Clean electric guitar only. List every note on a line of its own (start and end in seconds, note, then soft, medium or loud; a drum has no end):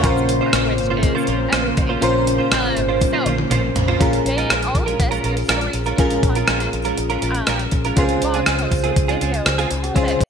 0.03 0.26 A#3 medium
0.03 0.27 C#4 medium
0.03 0.27 F4 medium
0.03 0.27 C5 medium
0.29 muted clean electric guitar stroke soft
0.41 0.52 A#3 soft
0.41 0.53 C#4 soft
0.41 0.53 F4 soft
0.41 0.54 C5 medium
0.53 0.71 A#3 medium
0.53 0.66 C#4 medium
0.53 0.65 F4 medium
0.53 0.65 C5 medium
0.66 muted clean electric guitar stroke soft
0.78 muted clean electric guitar stroke soft
0.90 1.02 A#3 soft
0.90 1.02 C#4 medium
0.90 1.02 F4 medium
0.90 1.03 C5 medium
1.03 muted clean electric guitar stroke soft
1.15 1.26 A#3 medium
1.15 1.27 C#4 medium
1.15 1.27 F4 medium
1.15 1.28 C5 medium
1.27 1.42 A#3 medium
1.27 1.40 C#4 medium
1.27 1.39 F4 medium
1.27 1.39 C5 medium
1.40 muted clean electric guitar stroke soft
1.52 1.70 A#3 medium
1.52 1.65 C#4 medium
1.52 1.64 F4 medium
1.52 1.64 C5 medium
1.65 muted clean electric guitar stroke soft
1.77 muted clean electric guitar stroke soft
1.89 2.00 A#3 soft
1.89 2.01 C#4 medium
1.89 2.02 F4 medium
1.89 2.02 C5 medium
2.02 2.25 A#3 medium
2.02 2.25 C#4 medium
2.02 2.25 F4 medium
2.02 2.26 C5 medium
2.27 muted clean electric guitar stroke soft
2.38 2.50 A#3 soft
2.38 2.51 C#4 medium
2.38 2.51 F4 medium
2.38 2.52 C5 medium
2.51 2.69 A#3 medium
2.51 2.64 C#4 medium
2.51 2.63 F4 medium
2.51 2.63 C5 medium
2.64 muted clean electric guitar stroke soft
2.76 muted clean electric guitar stroke soft
2.89 3.00 A#3 soft
2.89 3.00 C#4 soft
2.89 3.00 F4 soft
2.89 3.01 C5 medium
3.01 muted clean electric guitar stroke soft
3.13 3.24 A#3 medium
3.13 3.25 C#4 medium
3.13 3.26 F4 medium
3.13 3.26 C5 medium
3.26 3.40 A#3 medium
3.26 3.39 C#4 medium
3.26 3.38 F4 medium
3.26 3.37 C5 medium
3.38 muted clean electric guitar stroke soft
3.50 3.69 A#3 medium
3.50 3.63 C#4 medium
3.50 3.63 F4 medium
3.50 3.62 C5 medium
3.63 muted clean electric guitar stroke soft
3.75 muted clean electric guitar stroke soft
3.88 4.00 A#3 soft
3.88 3.99 C#4 soft
3.88 4.00 F4 medium
3.88 4.01 C5 medium
4.00 4.23 G#3 medium
4.00 4.23 C#4 medium
4.00 4.24 F4 medium
4.00 4.24 A#4 medium
4.25 muted clean electric guitar stroke soft
4.37 4.48 G#3 soft
4.37 4.49 C#4 medium
4.37 4.50 F4 medium
4.37 4.50 A#4 medium
4.50 4.68 G#3 medium
4.50 4.62 C#4 medium
4.50 4.62 F4 medium
4.50 4.61 A#4 medium
4.62 muted clean electric guitar stroke soft
4.74 muted clean electric guitar stroke soft
4.86 4.98 G#3 soft
4.86 4.98 C#4 soft
4.86 4.98 F4 soft
4.86 4.99 A#4 medium
4.99 muted clean electric guitar stroke soft
5.11 5.22 G#3 medium
5.11 5.23 C#4 medium
5.11 5.24 F4 medium
5.11 5.24 A#4 medium
5.24 5.38 G#3 medium
5.24 5.36 C#4 medium
5.24 5.36 F4 medium
5.24 5.35 A#4 medium
5.36 muted clean electric guitar stroke soft
5.48 5.67 G#3 medium
5.48 5.61 C#4 medium
5.48 5.60 F4 medium
5.48 5.60 A#4 medium
5.61 muted clean electric guitar stroke soft
5.74 muted clean electric guitar stroke soft
5.86 5.97 G#3 soft
5.86 5.98 C#4 medium
5.86 5.99 F4 soft
5.86 5.99 A#4 medium
5.98 6.21 G#3 medium
5.98 6.22 C#4 medium
5.98 6.22 F4 medium
5.98 6.22 A#4 medium
6.24 muted clean electric guitar stroke soft
6.36 6.47 G#3 soft
6.36 6.48 C#4 soft
6.36 6.48 F4 medium
6.36 6.49 A#4 medium
6.48 6.66 G#3 medium
6.48 6.60 C#4 medium
6.48 6.60 F4 medium
6.48 6.59 A#4 medium
6.60 muted clean electric guitar stroke soft
6.73 muted clean electric guitar stroke soft
6.85 6.96 G#3 soft
6.85 6.97 C#4 medium
6.85 6.98 F4 medium
6.85 6.98 A#4 medium
6.98 muted clean electric guitar stroke soft
7.10 7.21 G#3 medium
7.10 7.22 C#4 medium
7.10 7.22 F4 medium
7.10 7.23 A#4 medium
7.22 7.36 G#3 medium
7.22 7.35 C#4 medium
7.22 7.34 F4 medium
7.22 7.33 A#4 medium
7.35 muted clean electric guitar stroke soft
7.47 7.65 G#3 medium
7.47 7.60 C#4 medium
7.47 7.59 F4 medium
7.47 7.58 A#4 medium
7.59 muted clean electric guitar stroke soft
7.72 muted clean electric guitar stroke soft
7.85 7.96 G#3 medium
7.85 7.97 C#4 medium
7.85 7.97 F4 medium
7.85 7.98 A#4 medium
7.97 8.20 G#3 medium
7.97 8.20 C4 medium
7.97 8.21 F4 medium
7.97 8.21 G#4 medium
8.22 muted clean electric guitar stroke soft
8.34 8.45 G#3 soft
8.34 8.46 C4 medium
8.34 8.46 F4 medium
8.34 8.47 G#4 medium
8.46 8.65 G#3 medium
8.46 8.59 C4 medium
8.46 8.59 F4 medium
8.46 8.58 G#4 medium
8.59 muted clean electric guitar stroke soft
8.72 muted clean electric guitar stroke soft
8.84 8.95 G#3 soft
8.84 8.95 C4 soft
8.84 8.96 F4 soft
8.84 8.96 G#4 medium
8.96 muted clean electric guitar stroke soft
9.08 9.20 G#3 medium
9.08 9.20 C4 medium
9.08 9.21 F4 medium
9.08 9.21 G#4 medium
9.21 9.35 G#3 medium
9.21 9.33 C4 medium
9.21 9.33 F4 medium
9.21 9.32 G#4 medium
9.33 muted clean electric guitar stroke soft
9.46 muted clean electric guitar stroke soft
9.58 9.69 G#3 medium
9.58 9.70 C4 medium
9.58 9.70 F4 medium
9.58 9.71 G#4 medium
9.71 muted clean electric guitar stroke soft
9.83 muted clean electric guitar stroke soft
9.96 10.18 G#3 medium
9.96 10.19 C4 medium
9.96 10.19 F4 medium
9.96 10.19 G#4 medium
10.21 muted clean electric guitar stroke soft